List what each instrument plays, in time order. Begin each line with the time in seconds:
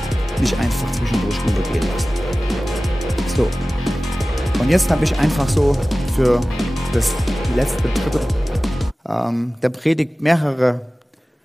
Already playing: wobble bass F1, distorted electric guitar C4 F4 G#4, analog synth pad F4 C5 G#5 F6
0.03 snare, cabasa
0.11 wobble bass F1, analog synth pad C6, kick, closed hi-hat, ride, cabasa
0.28 closed hi-hat, ride, cabasa
0.37 kick, cabasa
0.46 wobble bass F1, snare, closed hi-hat, ride, cabasa
0.54 snare, cabasa
0.63 wobble bass F1, kick, open hi-hat, ride
0.71 snare
0.80 closed hi-hat, ride, cabasa
0.88 snare
0.97 kick, closed hi-hat, ride
1.05 distorted electric guitar C4 F4 G#4, cross-stick
1.14 snare, closed hi-hat, ride, cabasa
1.22 cross-stick
1.31 distorted electric guitar C4 F4 G#4, open hi-hat, ride, cabasa
1.39 cabasa
1.48 wobble bass F1, kick, closed hi-hat, open hi-hat, cabasa
1.56 cross-stick
1.65 snare, closed hi-hat, ride, cabasa
1.73 kick, cabasa
1.82 snare, closed hi-hat, ride, cabasa
1.91 cabasa
1.99 kick, open hi-hat, ride
2.08 snare
2.16 closed hi-hat, ride, cabasa
2.33 wobble bass G#1, kick, closed hi-hat, ride
2.41 distorted electric guitar C4 F4 G#4
2.50 snare, closed hi-hat, ride, cabasa
2.59 cross-stick, ride
2.67 distorted electric guitar C4 F4 G#4, open hi-hat, ride, cabasa
2.76 snare, cabasa
2.84 wobble bass F1, analog synth pad D#6, kick, closed hi-hat, ride, cabasa
3.01 closed hi-hat, ride, cabasa
3.10 kick, cabasa
3.18 wobble bass F1, snare, closed hi-hat, ride, cabasa
3.27 snare, cabasa
3.35 wobble bass F1, kick, open hi-hat, ride
3.44 snare
3.52 closed hi-hat, ride, cabasa
3.61 snare
3.69 kick, closed hi-hat, ride
3.78 distorted electric guitar C4 F4 G#4, cross-stick
3.87 snare, closed hi-hat, ride, cabasa
3.95 cross-stick
4.03 distorted electric guitar C4 F4 G#4, open hi-hat, ride, cabasa
4.12 cabasa
4.21 wobble bass C2, kick, closed hi-hat, open hi-hat, cabasa
4.29 cross-stick
4.38 snare, closed hi-hat, ride, cabasa
4.46 kick, cabasa
4.55 wobble bass G#1, snare, closed hi-hat, ride, cabasa
4.63 cabasa
4.72 wobble bass F1, kick, open hi-hat, ride
4.80 snare
4.89 kick, snare, closed hi-hat, ride, cabasa
4.97 snare
5.06 wobble bass F1, kick, snare, closed hi-hat, ride, cabasa
5.14 distorted electric guitar C4 F4 G#4, snare, ride
5.23 wobble bass F1, snare, closed hi-hat, high tom, ride, cabasa
5.31 cross-stick, snare, high tom, ride
5.40 snare, open hi-hat, ride, cabasa
5.48 snare, mid tom, ride, cabasa
5.57 wobble bass F1, analog synth pad C6, kick, closed hi-hat, crash, ride, cabasa
5.74 closed hi-hat, ride, cabasa
5.83 kick, cabasa
5.91 wobble bass F1, snare, closed hi-hat, ride, cabasa
6.00 snare, cabasa
6.08 wobble bass F1, kick, open hi-hat, ride
6.17 snare
6.25 closed hi-hat, ride, cabasa
6.34 snare
6.42 kick, closed hi-hat, ride
6.50 distorted electric guitar C4 F4 G#4, cross-stick
6.59 snare, closed hi-hat, ride, cabasa
6.68 cross-stick
6.76 distorted electric guitar C4 F4 G#4, open hi-hat, ride, cabasa
6.85 cabasa
6.93 wobble bass F1, kick, closed hi-hat, open hi-hat, cabasa
7.02 cross-stick
7.10 snare, closed hi-hat, ride, cabasa
7.19 kick, cabasa
7.27 snare, closed hi-hat, ride, cabasa
7.36 cabasa
7.44 kick, open hi-hat, ride
7.53 snare
7.61 closed hi-hat, ride, cabasa
7.79 wobble bass G#1, kick, closed hi-hat, ride
7.87 distorted electric guitar C4 F4 G#4
7.96 snare, closed hi-hat, ride, cabasa
8.04 cross-stick, ride
8.13 open hi-hat, ride, cabasa
8.21 snare, cabasa
8.29 wobble bass F1, analog synth pad D#6, kick, closed hi-hat, ride, cabasa
8.47 closed hi-hat, ride, cabasa
8.55 kick, cabasa
8.64 wobble bass F1, snare, closed hi-hat, ride, cabasa
8.72 snare, cabasa
8.81 wobble bass F1, kick, snare, open hi-hat, ride